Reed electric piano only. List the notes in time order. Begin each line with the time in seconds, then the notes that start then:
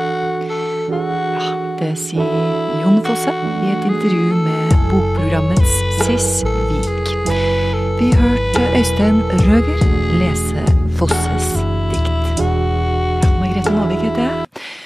Already playing: E3 D4 F#4 A4
0.88 E3 D4 F#4 G#4
2.15 E3 D4 F#4 A4
3.42 E3 A3 D4 F#4
4.70 F#3 E4 A4 G#5
5.97 F#3 E4 A#4 G#5
6.07 B4
7.25 F#3 E4 B4 G#5
8.53 F#3 E4 A#4 G#5
8.62 B4
9.81 E3 A3 D4 F#4
11.08 E3 D4 F#4 G#4
12.36 E3 D4 F#4 G#4
13.64 E3 D4 F#4 G#4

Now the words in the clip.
Ja, det sier Jon Fosse i et intervju med bokprogrammets Siss Vik. Vi hørte Øystein Røger lese Fosses dikt. Ja, Margrethe Nåvik heter jeg.